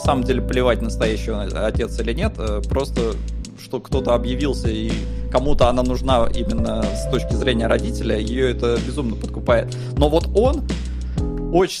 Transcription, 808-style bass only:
X:1
M:4/4
L:1/16
Q:1/4=62
K:Am
V:1 name="808-style bass" clef=bass
A,,,6- A,,, A,,,2 A,,, A,,, A,,,3 z2 | A,,,3 A,,,4 A,,,2 A,,,2 A,,,3 B,,,2- | B,,,6- B,,, B,,2 B,,, B,,, B,,,3 E,,,2 |]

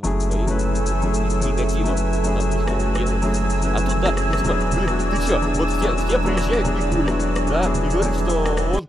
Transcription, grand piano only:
X:1
M:4/4
L:1/16
Q:"Swing 16ths" 1/4=109
K:F#m
V:1 name="Grand piano"
[F,A,CEG]2 z [F,A,CEB]3 z [F,A,CEG]2 z [F,A,CEG]2 z [F,A,CEB]2 z | [F,A,CEG]2 z [F,A,CEF]3 z [F,A,CEG]2 z [F,A,CEB]2 z [F,A,CEG]2 z | [F,B,DEG]2 z [F,B,DEF]3 z [F,B,DEG]2 z [F,B,DEF]2 z [F,B,DEF]2 z | [F,B,DEG]2 z [F,B,DEF]3 z [F,B,DEG]2 z [F,B,DEGg]2 [DGe] [FB] [Gc] [FB] |]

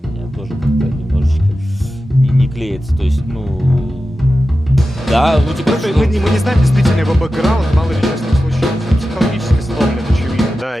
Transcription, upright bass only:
X:1
M:4/4
L:1/8
Q:"Swing" 1/4=203
K:Bb
V:1 name="Upright bass" clef=bass
B,,,2 B,,, E,, D,, B,,, B,,, D,, | E,, G,, G,,2 B,,2 C, C, | B,,,2 B,,, E,, D,, B,,, B,,, =E,,, | F,,, A,,, A,,,2 C,,2 E,, C,, |
B,,,2 D,,2 F,, G,, B,,2 | E,,2 G,,2 C,,2 G,,2 | B,,,2 D,,2 F,, G,, B,,2 | F,,,2 A,,,2 E,,2 A,,,2 |
B,,,2 D,,2 F,, G,, B,,2 |]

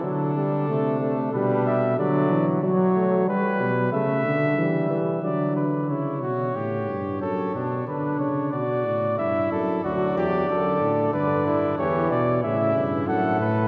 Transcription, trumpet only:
X:1
M:3/4
L:1/8
Q:1/4=92
K:Dmix
V:1 name="Trumpet"
D4 D2 | z6 | z6 | E F G2 A D |
D2 F2 E2 | F G A2 B E | G z E2 A2 |]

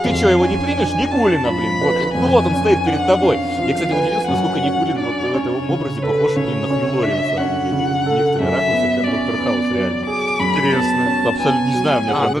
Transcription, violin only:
X:1
M:12/8
L:1/8
Q:3/8=58
K:F#m
V:1 name="Violin"
^e g2 a b2 g2 f e2 g | f2 d c2 B c2 e f3 | e2 d3 d' b a2 g2 f |]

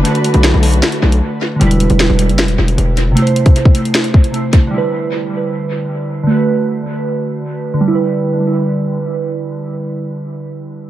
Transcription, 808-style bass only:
X:1
M:4/4
L:1/16
Q:1/4=154
K:Em
V:1 name="808-style bass" clef=bass
z3 B,,,2 B,,,3 z2 B,,,2 z4 | E,,,3 E,,,2 E,,,2 F,,,3/2 E,,,3/2 E,,,2 E,,,3 G,,, | z16 | z16 |
z16 | z16 | z16 |]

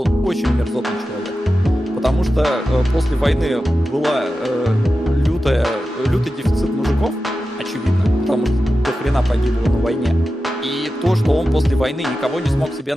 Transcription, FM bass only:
X:1
M:4/4
L:1/16
Q:1/4=75
K:F#dor
V:1 name="FM bass" clef=bass
F,,, z C,, z4 F,, z2 B,,, B,,, z B,,,2 A,,, | A,,, z E,, z4 A,, z C,,2 C,, z2 B,, z | F,,, z C,, z4 F,, z2 B,,, B,,, z B,,,2 A,,, | A,,, z E,, z4 A,, z C,,2 z3 C, z |]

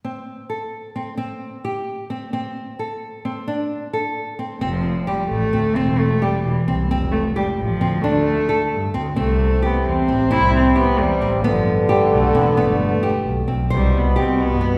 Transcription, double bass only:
X:1
M:5/8
L:1/16
Q:1/4=132
K:C
V:1 name="Double bass" clef=bass
z8 z2 | z8 z2 | z8 z2 | z8 z2 |
F,,,6 A,,,2 D,, z | E,,,6 E,,,2 C,, z | F,,,6 A,,,2 D,, z | D,,6 G,,2 D,, z |
C,,6 E,,2 A,,, z | C,,6 E,,2 A,,, z | G,,,6 B,,,2 E,,, z | G,,,6 B,,,2 B,,, z |
C,,2 z2 C,,2 z G,,2 z |]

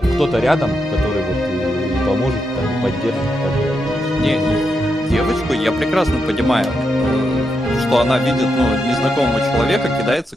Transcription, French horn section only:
X:1
M:4/4
L:1/8
Q:1/4=95
K:Cphr
V:1 name="French horn section"
F E3 C C3 | _C D3 E4 | F E3 C C3 | B, C3 D4 |]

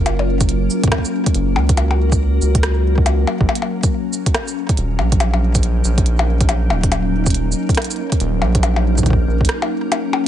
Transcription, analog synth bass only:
X:1
M:4/4
L:1/16
Q:"Swing 16ths" 1/4=140
K:Ebm
V:1 name="Analog synth bass" clef=bass
G,,,6 z6 G,,,2 D,,2- | D,,6 D,,8 z B,,, | z12 E,,,2 B,,,2- | B,,,6 B,,,8 E,,,2- |
E,,,6 z6 E,,,2 B,,,2- | B,,,6 B,,,2 z8 |]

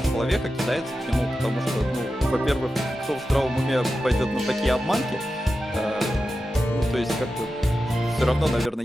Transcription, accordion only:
X:1
M:4/4
L:1/16
Q:1/4=111
K:Cmix
V:1 name="Accordion"
z6 a [^fg]2 e2 d2 c2 A | [_EG]2 z2 g4 g a4 [_a=a]3- | [_a=a]3 a6 g _a6 | z8 z2 [=bc']2 c'2 c' a |]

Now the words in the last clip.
человека, кидается к нему, потому что, ну, во-первых, кто в здравом уме пойдет на такие обманки, Э, ну, то есть как-то все равно, наверное,